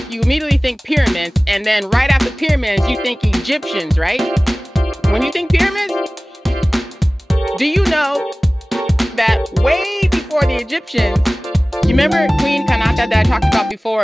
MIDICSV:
0, 0, Header, 1, 7, 480
1, 0, Start_track
1, 0, Key_signature, -1, "minor"
1, 0, Tempo, 566038
1, 433, Time_signature, 4, 2, 24, 8
1, 11629, End_track
2, 0, Start_track
2, 0, Title_t, "Grand piano"
2, 0, Program_c, 0, 0
2, 10251, Note_on_c, 0, 78, 73
2, 10274, Note_off_c, 0, 78, 0
2, 10275, Note_on_c, 0, 79, 100
2, 10423, Note_on_c, 0, 81, 113
2, 10428, Note_off_c, 0, 79, 0
2, 10742, Note_off_c, 0, 81, 0
2, 10754, Note_on_c, 0, 81, 115
2, 11382, Note_on_c, 0, 79, 109
2, 11402, Note_off_c, 0, 81, 0
2, 11629, Note_off_c, 0, 79, 0
2, 11629, End_track
3, 0, Start_track
3, 0, Title_t, "Tonewheel organ"
3, 0, Program_c, 1, 16
3, 2351, Note_on_c, 1, 64, 82
3, 2353, Note_on_c, 1, 65, 77
3, 2353, Note_on_c, 1, 67, 75
3, 2355, Note_on_c, 1, 72, 74
3, 2357, Note_on_c, 1, 74, 92
3, 2578, Note_off_c, 1, 64, 0
3, 2579, Note_off_c, 1, 65, 0
3, 2579, Note_off_c, 1, 67, 0
3, 2579, Note_off_c, 1, 72, 0
3, 2581, Note_off_c, 1, 74, 0
3, 3072, Note_on_c, 1, 64, 76
3, 3073, Note_on_c, 1, 65, 65
3, 3075, Note_on_c, 1, 67, 63
3, 3076, Note_on_c, 1, 72, 66
3, 3076, Note_on_c, 1, 74, 81
3, 3217, Note_off_c, 1, 64, 0
3, 3218, Note_off_c, 1, 65, 0
3, 3219, Note_off_c, 1, 67, 0
3, 3219, Note_off_c, 1, 72, 0
3, 3219, Note_off_c, 1, 74, 0
3, 3550, Note_on_c, 1, 64, 71
3, 3552, Note_on_c, 1, 65, 67
3, 3553, Note_on_c, 1, 67, 65
3, 3554, Note_on_c, 1, 72, 65
3, 3556, Note_on_c, 1, 74, 83
3, 3696, Note_off_c, 1, 64, 0
3, 3697, Note_off_c, 1, 65, 0
3, 3698, Note_off_c, 1, 67, 0
3, 3698, Note_off_c, 1, 72, 0
3, 3699, Note_off_c, 1, 74, 0
3, 4033, Note_on_c, 1, 64, 68
3, 4033, Note_on_c, 1, 65, 67
3, 4035, Note_on_c, 1, 67, 66
3, 4036, Note_on_c, 1, 72, 66
3, 4037, Note_on_c, 1, 74, 80
3, 4178, Note_off_c, 1, 64, 0
3, 4178, Note_off_c, 1, 65, 0
3, 4179, Note_off_c, 1, 67, 0
3, 4179, Note_off_c, 1, 72, 0
3, 4180, Note_off_c, 1, 74, 0
3, 4272, Note_on_c, 1, 64, 81
3, 4273, Note_on_c, 1, 65, 79
3, 4275, Note_on_c, 1, 67, 78
3, 4276, Note_on_c, 1, 72, 71
3, 4278, Note_on_c, 1, 74, 89
3, 4498, Note_off_c, 1, 64, 0
3, 4499, Note_off_c, 1, 65, 0
3, 4500, Note_off_c, 1, 67, 0
3, 4500, Note_off_c, 1, 72, 0
3, 4501, Note_off_c, 1, 74, 0
3, 4992, Note_on_c, 1, 64, 70
3, 4993, Note_on_c, 1, 65, 65
3, 4994, Note_on_c, 1, 67, 63
3, 4996, Note_on_c, 1, 72, 67
3, 4996, Note_on_c, 1, 74, 84
3, 5137, Note_off_c, 1, 64, 0
3, 5138, Note_off_c, 1, 65, 0
3, 5138, Note_off_c, 1, 67, 0
3, 5139, Note_off_c, 1, 72, 0
3, 5139, Note_off_c, 1, 74, 0
3, 5472, Note_on_c, 1, 64, 74
3, 5473, Note_on_c, 1, 65, 69
3, 5474, Note_on_c, 1, 67, 65
3, 5475, Note_on_c, 1, 72, 70
3, 5477, Note_on_c, 1, 74, 78
3, 5617, Note_off_c, 1, 64, 0
3, 5618, Note_off_c, 1, 65, 0
3, 5618, Note_off_c, 1, 67, 0
3, 5619, Note_off_c, 1, 72, 0
3, 5620, Note_off_c, 1, 74, 0
3, 6190, Note_on_c, 1, 67, 82
3, 6191, Note_on_c, 1, 69, 73
3, 6192, Note_on_c, 1, 70, 81
3, 6195, Note_on_c, 1, 73, 88
3, 6417, Note_off_c, 1, 67, 0
3, 6418, Note_off_c, 1, 69, 0
3, 6418, Note_off_c, 1, 70, 0
3, 6420, Note_off_c, 1, 73, 0
3, 6908, Note_on_c, 1, 67, 74
3, 6911, Note_on_c, 1, 69, 62
3, 6912, Note_on_c, 1, 70, 63
3, 6913, Note_on_c, 1, 73, 78
3, 7056, Note_off_c, 1, 67, 0
3, 7057, Note_off_c, 1, 69, 0
3, 7057, Note_off_c, 1, 70, 0
3, 7058, Note_off_c, 1, 73, 0
3, 7388, Note_on_c, 1, 67, 78
3, 7390, Note_on_c, 1, 69, 72
3, 7391, Note_on_c, 1, 70, 67
3, 7393, Note_on_c, 1, 73, 77
3, 7535, Note_off_c, 1, 67, 0
3, 7536, Note_off_c, 1, 69, 0
3, 7537, Note_off_c, 1, 70, 0
3, 7538, Note_off_c, 1, 73, 0
3, 7869, Note_on_c, 1, 67, 76
3, 7871, Note_on_c, 1, 69, 65
3, 7872, Note_on_c, 1, 70, 67
3, 7874, Note_on_c, 1, 73, 83
3, 8016, Note_off_c, 1, 67, 0
3, 8017, Note_off_c, 1, 69, 0
3, 8017, Note_off_c, 1, 70, 0
3, 8018, Note_off_c, 1, 73, 0
3, 8111, Note_on_c, 1, 65, 84
3, 8111, Note_on_c, 1, 69, 84
3, 8113, Note_on_c, 1, 72, 84
3, 8115, Note_on_c, 1, 74, 93
3, 8338, Note_off_c, 1, 65, 0
3, 8338, Note_off_c, 1, 69, 0
3, 8339, Note_off_c, 1, 72, 0
3, 8340, Note_off_c, 1, 74, 0
3, 8831, Note_on_c, 1, 65, 73
3, 8832, Note_on_c, 1, 69, 65
3, 8834, Note_on_c, 1, 72, 67
3, 8836, Note_on_c, 1, 74, 83
3, 8977, Note_off_c, 1, 65, 0
3, 8977, Note_off_c, 1, 69, 0
3, 8978, Note_off_c, 1, 72, 0
3, 8979, Note_off_c, 1, 74, 0
3, 9312, Note_on_c, 1, 65, 78
3, 9313, Note_on_c, 1, 69, 73
3, 9315, Note_on_c, 1, 72, 67
3, 9317, Note_on_c, 1, 74, 83
3, 9457, Note_off_c, 1, 65, 0
3, 9458, Note_off_c, 1, 69, 0
3, 9459, Note_off_c, 1, 72, 0
3, 9460, Note_off_c, 1, 74, 0
3, 9701, Note_on_c, 1, 65, 71
3, 9704, Note_on_c, 1, 69, 64
3, 9705, Note_on_c, 1, 72, 58
3, 9707, Note_on_c, 1, 74, 73
3, 9789, Note_off_c, 1, 65, 0
3, 9791, Note_off_c, 1, 69, 0
3, 9791, Note_off_c, 1, 72, 0
3, 9792, Note_off_c, 1, 74, 0
3, 9941, Note_on_c, 1, 65, 73
3, 9943, Note_on_c, 1, 69, 70
3, 9944, Note_on_c, 1, 72, 67
3, 9946, Note_on_c, 1, 74, 88
3, 10029, Note_off_c, 1, 65, 0
3, 10030, Note_off_c, 1, 69, 0
3, 10031, Note_off_c, 1, 72, 0
3, 10032, Note_off_c, 1, 74, 0
3, 11629, End_track
4, 0, Start_track
4, 0, Title_t, "Tine electric piano"
4, 0, Program_c, 2, 4
4, 10031, Note_on_c, 2, 55, 85
4, 10035, Note_on_c, 2, 62, 71
4, 10040, Note_on_c, 2, 64, 78
4, 10046, Note_on_c, 2, 65, 82
4, 10050, Note_on_c, 2, 72, 92
4, 10212, Control_c, 2, 64, 127
4, 11629, Note_off_c, 2, 55, 0
4, 11629, Note_off_c, 2, 62, 0
4, 11629, Note_off_c, 2, 64, 0
4, 11629, Note_off_c, 2, 65, 0
4, 11629, Note_off_c, 2, 72, 0
4, 11629, End_track
5, 0, Start_track
5, 0, Title_t, "Fingered electric bass"
5, 0, Program_c, 3, 33
5, 10035, Note_on_c, 3, 38, 105
5, 10158, Note_off_c, 3, 38, 0
5, 10425, Note_on_c, 3, 50, 98
5, 10499, Note_off_c, 3, 50, 0
5, 10904, Note_on_c, 3, 38, 98
5, 10978, Note_off_c, 3, 38, 0
5, 11147, Note_on_c, 3, 41, 93
5, 11220, Note_off_c, 3, 41, 0
5, 11387, Note_on_c, 3, 38, 86
5, 11460, Note_off_c, 3, 38, 0
5, 11629, End_track
6, 0, Start_track
6, 0, Title_t, "Muted fingered electric bass strokes"
6, 10279, Note_on_c, 9, 29, 46
6, 10364, Note_off_c, 9, 29, 0
6, 10756, Note_on_c, 9, 29, 51
6, 10841, Note_off_c, 9, 29, 0
6, 11629, End_track
7, 0, Start_track
7, 0, Title_t, "Drums"
7, 102, Note_on_c, 9, 42, 48
7, 187, Note_off_c, 9, 42, 0
7, 192, Note_on_c, 9, 36, 90
7, 194, Note_on_c, 9, 42, 70
7, 277, Note_off_c, 9, 36, 0
7, 279, Note_off_c, 9, 42, 0
7, 343, Note_on_c, 9, 42, 52
7, 428, Note_off_c, 9, 42, 0
7, 431, Note_on_c, 9, 42, 71
7, 433, Note_on_c, 9, 36, 105
7, 515, Note_off_c, 9, 42, 0
7, 517, Note_off_c, 9, 36, 0
7, 581, Note_on_c, 9, 42, 52
7, 666, Note_off_c, 9, 42, 0
7, 671, Note_on_c, 9, 42, 59
7, 756, Note_off_c, 9, 42, 0
7, 820, Note_on_c, 9, 42, 48
7, 823, Note_on_c, 9, 36, 80
7, 905, Note_off_c, 9, 42, 0
7, 907, Note_off_c, 9, 36, 0
7, 907, Note_on_c, 9, 39, 88
7, 909, Note_on_c, 9, 38, 115
7, 910, Note_on_c, 9, 42, 61
7, 992, Note_off_c, 9, 39, 0
7, 993, Note_off_c, 9, 38, 0
7, 995, Note_off_c, 9, 42, 0
7, 1062, Note_on_c, 9, 42, 50
7, 1147, Note_off_c, 9, 42, 0
7, 1152, Note_on_c, 9, 42, 75
7, 1154, Note_on_c, 9, 36, 83
7, 1237, Note_off_c, 9, 42, 0
7, 1238, Note_off_c, 9, 36, 0
7, 1299, Note_on_c, 9, 42, 54
7, 1384, Note_off_c, 9, 42, 0
7, 1393, Note_on_c, 9, 42, 65
7, 1478, Note_off_c, 9, 42, 0
7, 1543, Note_on_c, 9, 42, 47
7, 1628, Note_off_c, 9, 42, 0
7, 1632, Note_on_c, 9, 38, 65
7, 1633, Note_on_c, 9, 36, 83
7, 1633, Note_on_c, 9, 42, 75
7, 1717, Note_off_c, 9, 38, 0
7, 1718, Note_off_c, 9, 36, 0
7, 1718, Note_off_c, 9, 42, 0
7, 1782, Note_on_c, 9, 36, 92
7, 1782, Note_on_c, 9, 42, 52
7, 1867, Note_off_c, 9, 36, 0
7, 1867, Note_off_c, 9, 42, 0
7, 1872, Note_on_c, 9, 39, 93
7, 1874, Note_on_c, 9, 38, 114
7, 1875, Note_on_c, 9, 42, 69
7, 1957, Note_off_c, 9, 39, 0
7, 1959, Note_off_c, 9, 38, 0
7, 1960, Note_off_c, 9, 42, 0
7, 2022, Note_on_c, 9, 42, 46
7, 2107, Note_off_c, 9, 42, 0
7, 2112, Note_on_c, 9, 36, 86
7, 2115, Note_on_c, 9, 42, 73
7, 2197, Note_off_c, 9, 36, 0
7, 2200, Note_off_c, 9, 42, 0
7, 2265, Note_on_c, 9, 42, 53
7, 2349, Note_off_c, 9, 42, 0
7, 2353, Note_on_c, 9, 36, 118
7, 2353, Note_on_c, 9, 42, 70
7, 2438, Note_off_c, 9, 36, 0
7, 2438, Note_off_c, 9, 42, 0
7, 2501, Note_on_c, 9, 42, 50
7, 2586, Note_off_c, 9, 42, 0
7, 2593, Note_on_c, 9, 42, 65
7, 2678, Note_off_c, 9, 42, 0
7, 2744, Note_on_c, 9, 36, 87
7, 2744, Note_on_c, 9, 42, 53
7, 2829, Note_off_c, 9, 36, 0
7, 2829, Note_off_c, 9, 42, 0
7, 2832, Note_on_c, 9, 39, 89
7, 2834, Note_on_c, 9, 38, 119
7, 2835, Note_on_c, 9, 42, 61
7, 2917, Note_off_c, 9, 39, 0
7, 2918, Note_off_c, 9, 38, 0
7, 2920, Note_off_c, 9, 42, 0
7, 2984, Note_on_c, 9, 42, 54
7, 3069, Note_off_c, 9, 42, 0
7, 3076, Note_on_c, 9, 42, 72
7, 3160, Note_off_c, 9, 42, 0
7, 3224, Note_on_c, 9, 42, 48
7, 3309, Note_off_c, 9, 42, 0
7, 3313, Note_on_c, 9, 36, 88
7, 3317, Note_on_c, 9, 42, 71
7, 3398, Note_off_c, 9, 36, 0
7, 3401, Note_off_c, 9, 42, 0
7, 3464, Note_on_c, 9, 42, 46
7, 3549, Note_off_c, 9, 42, 0
7, 3554, Note_on_c, 9, 38, 70
7, 3555, Note_on_c, 9, 42, 72
7, 3639, Note_off_c, 9, 38, 0
7, 3640, Note_off_c, 9, 42, 0
7, 3703, Note_on_c, 9, 36, 94
7, 3704, Note_on_c, 9, 42, 55
7, 3788, Note_off_c, 9, 36, 0
7, 3789, Note_off_c, 9, 42, 0
7, 3794, Note_on_c, 9, 39, 86
7, 3796, Note_on_c, 9, 38, 113
7, 3797, Note_on_c, 9, 42, 71
7, 3879, Note_off_c, 9, 39, 0
7, 3881, Note_off_c, 9, 38, 0
7, 3882, Note_off_c, 9, 42, 0
7, 3945, Note_on_c, 9, 42, 49
7, 4029, Note_off_c, 9, 42, 0
7, 4034, Note_on_c, 9, 36, 96
7, 4037, Note_on_c, 9, 42, 70
7, 4118, Note_off_c, 9, 36, 0
7, 4122, Note_off_c, 9, 42, 0
7, 4185, Note_on_c, 9, 42, 52
7, 4270, Note_off_c, 9, 42, 0
7, 4274, Note_on_c, 9, 36, 106
7, 4275, Note_on_c, 9, 42, 69
7, 4359, Note_off_c, 9, 36, 0
7, 4359, Note_off_c, 9, 42, 0
7, 4424, Note_on_c, 9, 42, 50
7, 4509, Note_off_c, 9, 42, 0
7, 4515, Note_on_c, 9, 42, 68
7, 4600, Note_off_c, 9, 42, 0
7, 4663, Note_on_c, 9, 42, 48
7, 4664, Note_on_c, 9, 36, 83
7, 4748, Note_off_c, 9, 42, 0
7, 4749, Note_off_c, 9, 36, 0
7, 4750, Note_on_c, 9, 39, 90
7, 4752, Note_on_c, 9, 38, 107
7, 4754, Note_on_c, 9, 42, 56
7, 4835, Note_off_c, 9, 39, 0
7, 4837, Note_off_c, 9, 38, 0
7, 4839, Note_off_c, 9, 42, 0
7, 4903, Note_on_c, 9, 42, 51
7, 4988, Note_off_c, 9, 42, 0
7, 4994, Note_on_c, 9, 42, 68
7, 5079, Note_off_c, 9, 42, 0
7, 5141, Note_on_c, 9, 42, 51
7, 5226, Note_off_c, 9, 42, 0
7, 5234, Note_on_c, 9, 42, 68
7, 5319, Note_off_c, 9, 42, 0
7, 5383, Note_on_c, 9, 42, 49
7, 5468, Note_off_c, 9, 42, 0
7, 5473, Note_on_c, 9, 36, 81
7, 5473, Note_on_c, 9, 38, 64
7, 5474, Note_on_c, 9, 42, 72
7, 5557, Note_off_c, 9, 38, 0
7, 5558, Note_off_c, 9, 36, 0
7, 5558, Note_off_c, 9, 42, 0
7, 5622, Note_on_c, 9, 36, 87
7, 5623, Note_on_c, 9, 42, 52
7, 5707, Note_off_c, 9, 36, 0
7, 5708, Note_off_c, 9, 42, 0
7, 5712, Note_on_c, 9, 39, 99
7, 5714, Note_on_c, 9, 38, 114
7, 5715, Note_on_c, 9, 42, 70
7, 5797, Note_off_c, 9, 39, 0
7, 5799, Note_off_c, 9, 38, 0
7, 5800, Note_off_c, 9, 42, 0
7, 5863, Note_on_c, 9, 42, 49
7, 5947, Note_off_c, 9, 42, 0
7, 5952, Note_on_c, 9, 36, 92
7, 5954, Note_on_c, 9, 42, 77
7, 6037, Note_off_c, 9, 36, 0
7, 6039, Note_off_c, 9, 42, 0
7, 6102, Note_on_c, 9, 42, 50
7, 6187, Note_off_c, 9, 42, 0
7, 6191, Note_on_c, 9, 42, 69
7, 6192, Note_on_c, 9, 36, 113
7, 6276, Note_off_c, 9, 42, 0
7, 6277, Note_off_c, 9, 36, 0
7, 6340, Note_on_c, 9, 42, 52
7, 6425, Note_off_c, 9, 42, 0
7, 6431, Note_on_c, 9, 42, 62
7, 6516, Note_off_c, 9, 42, 0
7, 6580, Note_on_c, 9, 42, 48
7, 6582, Note_on_c, 9, 36, 82
7, 6665, Note_off_c, 9, 42, 0
7, 6667, Note_off_c, 9, 36, 0
7, 6667, Note_on_c, 9, 39, 86
7, 6669, Note_on_c, 9, 38, 112
7, 6670, Note_on_c, 9, 42, 60
7, 6752, Note_off_c, 9, 39, 0
7, 6753, Note_off_c, 9, 38, 0
7, 6755, Note_off_c, 9, 42, 0
7, 6822, Note_on_c, 9, 42, 54
7, 6906, Note_off_c, 9, 42, 0
7, 6912, Note_on_c, 9, 42, 71
7, 6997, Note_off_c, 9, 42, 0
7, 7059, Note_on_c, 9, 42, 47
7, 7144, Note_off_c, 9, 42, 0
7, 7151, Note_on_c, 9, 36, 88
7, 7153, Note_on_c, 9, 42, 67
7, 7236, Note_off_c, 9, 36, 0
7, 7238, Note_off_c, 9, 42, 0
7, 7302, Note_on_c, 9, 42, 46
7, 7387, Note_off_c, 9, 42, 0
7, 7391, Note_on_c, 9, 38, 69
7, 7392, Note_on_c, 9, 42, 71
7, 7476, Note_off_c, 9, 38, 0
7, 7477, Note_off_c, 9, 42, 0
7, 7541, Note_on_c, 9, 36, 93
7, 7542, Note_on_c, 9, 42, 56
7, 7626, Note_off_c, 9, 36, 0
7, 7627, Note_off_c, 9, 42, 0
7, 7631, Note_on_c, 9, 39, 96
7, 7632, Note_on_c, 9, 38, 116
7, 7634, Note_on_c, 9, 42, 67
7, 7715, Note_off_c, 9, 39, 0
7, 7717, Note_off_c, 9, 38, 0
7, 7719, Note_off_c, 9, 42, 0
7, 7783, Note_on_c, 9, 42, 52
7, 7867, Note_off_c, 9, 42, 0
7, 7871, Note_on_c, 9, 36, 94
7, 7873, Note_on_c, 9, 42, 72
7, 7956, Note_off_c, 9, 36, 0
7, 7958, Note_off_c, 9, 42, 0
7, 8023, Note_on_c, 9, 42, 57
7, 8107, Note_off_c, 9, 42, 0
7, 8111, Note_on_c, 9, 42, 69
7, 8112, Note_on_c, 9, 36, 113
7, 8196, Note_off_c, 9, 42, 0
7, 8197, Note_off_c, 9, 36, 0
7, 8261, Note_on_c, 9, 42, 49
7, 8346, Note_off_c, 9, 42, 0
7, 8352, Note_on_c, 9, 42, 68
7, 8437, Note_off_c, 9, 42, 0
7, 8501, Note_on_c, 9, 42, 53
7, 8503, Note_on_c, 9, 36, 85
7, 8586, Note_off_c, 9, 42, 0
7, 8588, Note_off_c, 9, 36, 0
7, 8588, Note_on_c, 9, 39, 87
7, 8590, Note_on_c, 9, 38, 109
7, 8592, Note_on_c, 9, 42, 60
7, 8673, Note_off_c, 9, 39, 0
7, 8675, Note_off_c, 9, 38, 0
7, 8676, Note_off_c, 9, 42, 0
7, 8741, Note_on_c, 9, 42, 53
7, 8825, Note_off_c, 9, 42, 0
7, 8833, Note_on_c, 9, 42, 74
7, 8834, Note_on_c, 9, 36, 78
7, 8918, Note_off_c, 9, 36, 0
7, 8918, Note_off_c, 9, 42, 0
7, 8979, Note_on_c, 9, 42, 53
7, 9064, Note_off_c, 9, 42, 0
7, 9074, Note_on_c, 9, 42, 71
7, 9159, Note_off_c, 9, 42, 0
7, 9222, Note_on_c, 9, 42, 46
7, 9307, Note_off_c, 9, 42, 0
7, 9311, Note_on_c, 9, 38, 61
7, 9312, Note_on_c, 9, 42, 68
7, 9313, Note_on_c, 9, 36, 88
7, 9396, Note_off_c, 9, 38, 0
7, 9397, Note_off_c, 9, 42, 0
7, 9398, Note_off_c, 9, 36, 0
7, 9462, Note_on_c, 9, 36, 92
7, 9463, Note_on_c, 9, 42, 53
7, 9547, Note_off_c, 9, 36, 0
7, 9548, Note_off_c, 9, 42, 0
7, 9551, Note_on_c, 9, 39, 89
7, 9553, Note_on_c, 9, 38, 118
7, 9554, Note_on_c, 9, 42, 68
7, 9636, Note_off_c, 9, 39, 0
7, 9638, Note_off_c, 9, 38, 0
7, 9639, Note_off_c, 9, 42, 0
7, 9702, Note_on_c, 9, 42, 52
7, 9787, Note_off_c, 9, 42, 0
7, 9793, Note_on_c, 9, 36, 99
7, 9795, Note_on_c, 9, 42, 74
7, 9877, Note_off_c, 9, 36, 0
7, 9880, Note_off_c, 9, 42, 0
7, 9944, Note_on_c, 9, 42, 53
7, 10029, Note_off_c, 9, 42, 0
7, 10034, Note_on_c, 9, 36, 121
7, 10034, Note_on_c, 9, 42, 78
7, 10034, Note_on_c, 9, 54, 65
7, 10118, Note_off_c, 9, 36, 0
7, 10118, Note_off_c, 9, 42, 0
7, 10119, Note_off_c, 9, 54, 0
7, 10182, Note_on_c, 9, 42, 58
7, 10267, Note_off_c, 9, 42, 0
7, 10273, Note_on_c, 9, 42, 71
7, 10275, Note_on_c, 9, 54, 64
7, 10358, Note_off_c, 9, 42, 0
7, 10359, Note_off_c, 9, 54, 0
7, 10422, Note_on_c, 9, 42, 54
7, 10424, Note_on_c, 9, 36, 92
7, 10507, Note_off_c, 9, 42, 0
7, 10508, Note_off_c, 9, 36, 0
7, 10510, Note_on_c, 9, 39, 102
7, 10512, Note_on_c, 9, 38, 115
7, 10513, Note_on_c, 9, 42, 66
7, 10513, Note_on_c, 9, 54, 98
7, 10595, Note_off_c, 9, 39, 0
7, 10597, Note_off_c, 9, 38, 0
7, 10598, Note_off_c, 9, 42, 0
7, 10598, Note_off_c, 9, 54, 0
7, 10664, Note_on_c, 9, 42, 56
7, 10749, Note_off_c, 9, 42, 0
7, 10752, Note_on_c, 9, 54, 71
7, 10754, Note_on_c, 9, 36, 96
7, 10754, Note_on_c, 9, 42, 85
7, 10837, Note_off_c, 9, 54, 0
7, 10838, Note_off_c, 9, 42, 0
7, 10839, Note_off_c, 9, 36, 0
7, 10900, Note_on_c, 9, 42, 54
7, 10901, Note_on_c, 9, 36, 93
7, 10901, Note_on_c, 9, 38, 82
7, 10985, Note_off_c, 9, 42, 0
7, 10986, Note_off_c, 9, 36, 0
7, 10986, Note_off_c, 9, 38, 0
7, 10992, Note_on_c, 9, 54, 74
7, 10995, Note_on_c, 9, 42, 74
7, 11076, Note_off_c, 9, 54, 0
7, 11079, Note_off_c, 9, 42, 0
7, 11143, Note_on_c, 9, 42, 53
7, 11228, Note_off_c, 9, 42, 0
7, 11232, Note_on_c, 9, 38, 70
7, 11233, Note_on_c, 9, 42, 83
7, 11234, Note_on_c, 9, 36, 91
7, 11317, Note_off_c, 9, 38, 0
7, 11318, Note_off_c, 9, 36, 0
7, 11318, Note_off_c, 9, 42, 0
7, 11383, Note_on_c, 9, 42, 61
7, 11468, Note_off_c, 9, 42, 0
7, 11472, Note_on_c, 9, 39, 104
7, 11472, Note_on_c, 9, 54, 93
7, 11474, Note_on_c, 9, 38, 127
7, 11475, Note_on_c, 9, 42, 73
7, 11557, Note_off_c, 9, 39, 0
7, 11557, Note_off_c, 9, 54, 0
7, 11559, Note_off_c, 9, 38, 0
7, 11560, Note_off_c, 9, 42, 0
7, 11629, End_track
0, 0, End_of_file